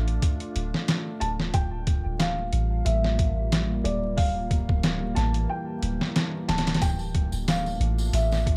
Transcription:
Already playing: 808-style bass A1, ambient pad A3 D4 F4
0.08 closed hi-hat
0.22 kick, closed hi-hat
0.40 closed hi-hat
0.55 808-style bass D1, closed hi-hat
0.74 snare
0.88 snare, closed hi-hat
1.20 808-style bass D1, felt piano A5, closed hi-hat
1.40 snare
1.54 808-style bass D1, ambient pad G3 A#3, felt piano G5, kick, closed hi-hat
1.87 kick, closed hi-hat
2.05 808-style bass D1
2.19 felt piano F5, snare, closed hi-hat
2.53 808-style bass A1, closed hi-hat
2.85 808-style bass A1, felt piano E5, closed hi-hat
3.04 snare
3.19 kick, closed hi-hat
3.52 snare, closed hi-hat
3.84 808-style bass D1, felt piano D5, closed hi-hat
4.17 ambient pad E3, felt piano F5, kick, open hi-hat
4.51 kick, closed hi-hat
4.69 808-style bass D1, kick
4.83 snare, closed hi-hat
5.15 808-style bass A1, felt piano A5, snare, closed hi-hat
5.34 closed hi-hat
5.50 felt piano G5
5.82 808-style bass D1, closed hi-hat
6.01 snare
6.16 snare, closed hi-hat
6.48 808-style bass D1, felt piano A5, snare, closed hi-hat
6.58 snare, closed hi-hat
6.67 snare, closed hi-hat
6.74 felt piano A5, snare, closed hi-hat
6.81 808-style bass D1, ambient pad A3 D4 F4, felt piano G5, kick, closed hi-hat, tambourine
6.99 tambourine
7.15 kick, closed hi-hat
7.32 808-style bass D1, tambourine
7.48 felt piano F5, snare, closed hi-hat, tambourine
7.66 tambourine
7.80 808-style bass A1, closed hi-hat
7.98 tambourine
8.13 808-style bass A1, felt piano E5, closed hi-hat, tambourine
8.32 snare, tambourine
8.47 kick, closed hi-hat

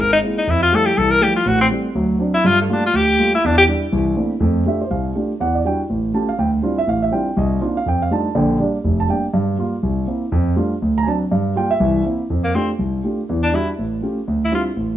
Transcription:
0.00 grand piano G#1, tenor saxophone A#4
0.13 tenor saxophone D#4
0.23 grand piano G#3 A#3 C4 E4
0.38 tenor saxophone D#4
0.47 grand piano F2, tenor saxophone E4
0.62 tenor saxophone F4
0.72 grand piano F3 G3 A3 E4, tenor saxophone A4
0.85 tenor saxophone G4
0.97 grand piano C2 E3, tenor saxophone A4
1.11 tenor saxophone A#4
1.21 grand piano F3 G3 A3 E4, tenor saxophone G4
1.36 tenor saxophone F4
1.46 grand piano A1 A2, tenor saxophone F#4
1.61 tenor saxophone C4
1.70 grand piano G3 A3 C4
1.95 grand piano D2 F#3
2.19 grand piano F#3 C4 D4
2.34 tenor saxophone E4
2.44 grand piano G2, tenor saxophone F4
2.61 tenor saxophone A3
2.69 grand piano G3 A3 A#3 F4, tenor saxophone D4
2.86 tenor saxophone F4
2.94 grand piano D2, tenor saxophone G4
3.19 grand piano G3 A3 A#3 F4
3.35 tenor saxophone E4
3.44 grand piano E2, tenor saxophone D4
3.58 tenor saxophone G4
3.68 grand piano G3 D4 E4
3.92 grand piano C2 E3
4.16 grand piano A3 A#3 C4 D4 E4
4.40 grand piano F2 A3
4.65 grand piano A3 D4 F4 G4 E5
4.82 grand piano C5
4.91 grand piano C2 F5
5.16 grand piano A3 D4 F4 G4
5.40 grand piano E2 F#5
5.55 grand piano D5
5.65 grand piano G3 D4 E4 F#4 G5
5.90 grand piano A1
6.14 grand piano A3 C#4 F4 G4 A5
6.29 grand piano F5
6.38 grand piano D2 G5
6.62 grand piano G3 C4 D4 E4 F4
6.78 grand piano E5
6.87 grand piano A1 F5
7.03 grand piano E5
7.12 grand piano G3 C4 D4 E4 F4 G5
7.37 grand piano C2 D#5
7.61 grand piano A#3 C4 D4 D#4 F4
7.77 grand piano F5
7.86 grand piano F2 G5
8.02 grand piano F5
8.11 grand piano G3 A3 D4 D#4 F4 A5
8.35 grand piano A#1 D3 G5
8.60 grand piano G3 A#3 D4
8.84 grand piano F1
9.00 grand piano A5
9.08 grand piano G3 A#3 D4 G5
9.34 grand piano G2
9.59 grand piano G3 A#3 F4
9.83 grand piano C2
10.07 grand piano A#3 C4 E4
10.32 grand piano F2
10.56 grand piano G3 A3 D4 F4
10.82 grand piano D2
10.98 grand piano A#5
11.03 grand piano F#3 C4 G#5
11.07 grand piano D4 A5
11.31 grand piano G2
11.56 grand piano G3 A#3 F4 G5
11.71 grand piano E5
11.80 grand piano C2 E3
12.06 grand piano A#3 C4 E4
12.30 grand piano F2
12.44 tenor saxophone A#3
12.54 grand piano A3 D4 F4 G4, tenor saxophone C4
12.79 grand piano C2
13.04 grand piano A3 D4 F4 G4
13.29 grand piano E2 E3
13.43 tenor saxophone D4
13.53 grand piano G3 D4 E4 F#4, tenor saxophone E4
13.79 grand piano A1
14.02 grand piano A3 C#4 F4 G4
14.28 grand piano D2
14.44 tenor saxophone E4
14.52 grand piano G3 C4 D4 E4 F4, tenor saxophone F4
14.76 grand piano A1

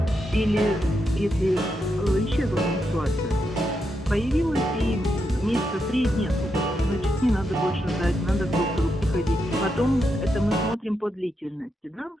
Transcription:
Already playing: tine electric piano E5
0.07 fingered electric bass A1, kick, crash
0.33 tine electric piano A4, kick, snare, closed hi-hat
0.44 fingered electric bass G#1
0.56 fingered electric bass A1, tine electric piano F#4, clean electric guitar A4 C#5 E5, snare, closed hi-hat
0.82 fingered electric bass G#1, tine electric piano E3 A3 C#4 E4, kick, closed hi-hat
1.06 fingered electric bass A1, kick, closed hi-hat
1.31 fingered electric bass A1, kick, closed hi-hat
1.45 snare
1.57 clean electric guitar A4 C#5 E5, snare, closed hi-hat
1.81 fingered electric bass G#1, tine electric piano F#4, closed hi-hat
2.06 fingered electric bass A1, tine electric piano E3 A3 C#4 A4, kick, closed hi-hat
2.32 tine electric piano B4, kick, snare, closed hi-hat
2.43 fingered electric bass G#1
2.56 fingered electric bass A1, clean electric guitar A4 C#5 E5, tine electric piano C#5, snare, closed hi-hat
2.80 fingered electric bass G#1, tine electric piano B4, closed hi-hat
3.06 fingered electric bass A1, tine electric piano A4, kick, closed hi-hat
3.19 hollow-body jazz guitar B4
3.30 fingered electric bass A1, hollow-body jazz guitar A4, kick, closed hi-hat
3.43 hollow-body jazz guitar F#4, snare
3.56 hollow-body jazz guitar E4, clean electric guitar A4 C#5 E5, snare, closed hi-hat
3.68 hollow-body jazz guitar C#4
3.81 fingered electric bass C#2, closed hi-hat
4.06 fingered electric bass D2, kick, closed hi-hat
4.31 tine electric piano B4, kick, closed hi-hat
4.43 fingered electric bass C#2
4.55 fingered electric bass D2, clean electric guitar F#4 A4 D5, tine electric piano A4, snare, closed hi-hat
4.74 tine electric piano A4
4.80 fingered electric bass C#2, tine electric piano F#3 A3 D4 F#4, hollow-body jazz guitar E4, kick, closed hi-hat
4.93 hollow-body jazz guitar F#4
5.04 fingered electric bass D2, hollow-body jazz guitar G#4, kick, closed hi-hat
5.18 hollow-body jazz guitar A4
5.29 fingered electric bass D2, kick, closed hi-hat
5.43 snare
5.54 clean electric guitar F#4 A4 D5, snare, closed hi-hat
5.79 fingered electric bass C#2, tine electric piano A4, closed hi-hat
6.04 fingered electric bass D2, tine electric piano F#3 A3 D4 B4, kick, closed hi-hat
6.29 tine electric piano C#5, kick, snare, closed hi-hat
6.40 fingered electric bass C#2
6.53 fingered electric bass D2, clean electric guitar F#4 A4 D5, tine electric piano B4, snare, closed hi-hat
6.79 fingered electric bass C#2, hollow-body jazz guitar E4, tine electric piano A4, kick, closed hi-hat
6.92 hollow-body jazz guitar F#4
7.04 fingered electric bass D2, hollow-body jazz guitar G#4, tine electric piano A4, kick, closed hi-hat
7.17 hollow-body jazz guitar A4
7.28 fingered electric bass D2, kick, closed hi-hat
7.42 snare
7.53 fingered electric bass D3, clean electric guitar F#4 A4 D5, snare
7.70 mid tom
7.78 fingered electric bass A1
7.87 snare
8.03 fingered electric bass A1, tine electric piano E3 A3 C#4, kick, closed hi-hat
8.28 tine electric piano C#5, kick, snare, closed hi-hat
8.41 fingered electric bass G#1
8.53 fingered electric bass A1, clean electric guitar E4 A4 C#5, tine electric piano B4, snare, closed hi-hat
8.77 fingered electric bass G#1, tine electric piano A4, kick, closed hi-hat
9.02 fingered electric bass A1, kick, closed hi-hat
9.14 hollow-body jazz guitar B4
9.27 fingered electric bass A1, hollow-body jazz guitar A4, kick, closed hi-hat
9.39 hollow-body jazz guitar F#4, snare
9.51 hollow-body jazz guitar E4, clean electric guitar E4 A4 C#5, snare, closed hi-hat
9.63 hollow-body jazz guitar C#4
9.76 fingered electric bass G#1, tine electric piano B4, open hi-hat
10.01 fingered electric bass A1, tine electric piano E3 A3 C#4 C#5, kick, closed hi-hat
10.27 tine electric piano E5, kick, snare, closed hi-hat
10.38 fingered electric bass G#1
10.51 fingered electric bass A1, clean electric guitar E4 A4 C#5, tine electric piano F#5, snare, closed hi-hat

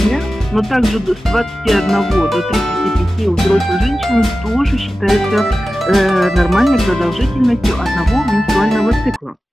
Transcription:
Already playing: upright bass C2, steel-string acoustic guitar C3 E3
0.00 steel-string acoustic guitar G3 C4 E4
0.19 snare
0.30 snare
0.40 upright bass G1, steel-string acoustic guitar B2, kick, snare
0.62 snare
0.83 steel-string acoustic guitar C3, kick, snare, hi-hat pedal
1.04 snare
1.15 snare
1.25 upright bass D2, steel-string acoustic guitar D3, mandolin F5, kick, snare
1.46 snare
1.67 steel-string acoustic guitar D3 A3 D4 F#4, mandolin E5, kick, snare, hi-hat pedal
1.89 mandolin F5, snare
2.00 snare
2.10 upright bass A1, steel-string acoustic guitar A2, mandolin D5, kick, snare
2.32 mandolin B4, snare
2.53 steel-string acoustic guitar D3 A3 D4 F#4, mandolin A4, kick, snare, hi-hat pedal
2.74 steel-string acoustic guitar D4 F#4, snare
2.85 snare
2.95 upright bass F2, steel-string acoustic guitar F2, kick, snare
3.06 snare
3.17 snare
3.37 steel-string acoustic guitar F3 A3 C4 F4, mandolin G5, kick, snare, hi-hat pedal
3.59 steel-string acoustic guitar C4 F4, mandolin G5, snare
3.70 snare
3.80 upright bass C2, steel-string acoustic guitar E2, mandolin G5, kick, snare
4.02 mandolin F5, snare
4.23 steel-string acoustic guitar F2, kick, snare, hi-hat pedal
4.44 snare
4.65 upright bass G2, steel-string acoustic guitar G2, kick, snare
4.76 snare
4.87 snare
5.08 steel-string acoustic guitar D3 G3 B3 G4, mandolin G5, kick, snare, hi-hat pedal
5.24 mandolin D5
5.29 steel-string acoustic guitar B3 G4, snare
5.38 mandolin E5
5.50 upright bass D2, steel-string acoustic guitar A2, mandolin G5, kick, snare
5.66 mandolin D5
5.72 snare
5.81 mandolin E5
5.93 steel-string acoustic guitar B2, mandolin G5, kick, snare, hi-hat pedal
6.09 mandolin D5
6.14 snare
6.22 mandolin E5
6.35 upright bass C2, steel-string acoustic guitar C3, mandolin G5, kick, snare
6.52 mandolin D5
6.57 snare
6.67 mandolin E5
6.77 upright bass A1, steel-string acoustic guitar E3 G3 C4 E4, mandolin C5, kick, snare, hi-hat pedal
7.00 snare
7.10 snare
7.21 upright bass B1, steel-string acoustic guitar G2, kick, snare
7.43 snare
7.63 upright bass C2, steel-string acoustic guitar E3 G3 C4 E4, kick, snare, hi-hat pedal
7.85 mandolin A5, snare
7.96 snare
8.06 upright bass D2, steel-string acoustic guitar D3, mandolin E5, kick, snare
8.27 mandolin A5, snare
8.48 steel-string acoustic guitar D3 A3 D4 F#4, mandolin A5, kick, snare, hi-hat pedal
8.70 steel-string acoustic guitar D4 F#4, mandolin E5, snare
8.91 upright bass A1, steel-string acoustic guitar G2, mandolin A5, kick, snare

